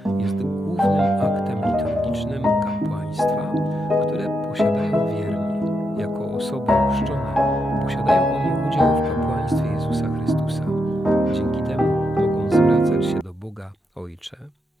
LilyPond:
<<
  \new Staff \with { instrumentName = "Upright piano" } { \time 3/4 \key g \phrygian \tempo 4 = 83 << { ees''4 g''16 f''16 ees''8 f''32 ees''32 d''32 ees''32 r8 | \key gis \minor ais''4 gis''4 dis''4 | e''8 e''4 r4. | ais''4 gis''4 gis''4 |
g''2 r4 | \key ees \major ees'4 g'8 g'8 f'4 | } \\ { <g' c''>4 <b' d''>4 r4 | dis''4 <b' dis''>4 <gis' b'>4 | <gis' b'>8 <gis' b'>4. r4 | <cis'' e''>4 <cis'' e''>4 <cis'' e''>4 |
<ais' dis''>2 r4 | <g c'>4. r8 <bes c'>4 | } >> }
  \new Staff \with { instrumentName = "Upright piano" } { \clef bass \time 3/4 \key g \phrygian g,8 d8 g,8 d8 ees,8 bes,8 | \key gis \minor gis,8 dis8 b8 dis8 b8 dis'8 | gis,8 e8 gis8 e8 gis8 b8 | cis,8 gis,8 cis8 gis,8 cis8 e8 |
dis,8 ais,8 dis8 ais,8 dis8 g8 | \key ees \major ees,8 bes,8 ees8 g8 ees8 g8 | }
>>